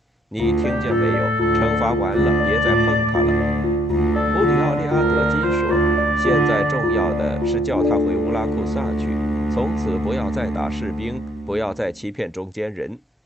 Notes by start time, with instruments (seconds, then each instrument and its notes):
0.39 cello D2, celesta F4
0.64 oboe G4, celesta D5
0.89 cello A2, celesta F4, oboe A4
1.14 celesta D5
1.39 cello D2, celesta F4, oboe A4
1.65 celesta D5
1.90 celesta F4
2.14 cello D2, celesta F4, oboe D5
2.40 celesta D5
2.65 cello A2, celesta F4
2.90 celesta D5
3.15 cello D2, celesta F4
3.40 celesta D5
3.64 celesta F4
3.90 cello D2, celesta F4
4.15 oboe A4, celesta D5
4.41 cello D3, celesta F4
4.66 celesta D5
4.91 cello D2, celesta F4, oboe A#4
5.17 celesta D5
5.44 celesta F4, oboe C5
5.69 cello D2, celesta F4, oboe D5
5.98 celesta D5
6.25 cello D3, celesta F4
6.53 celesta D5
6.83 cello D2, celesta F4
7.11 celesta D5
7.42 celesta F4
7.73 cello D2, celesta D4 F4
7.81 celesta A4 D5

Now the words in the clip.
：“你听见没有？惩罚完了，别再碰他了。”胡里奥·列阿德基说。现在重要的是叫他回乌拉库萨去，从此不要再打士兵，不要再欺骗中间人。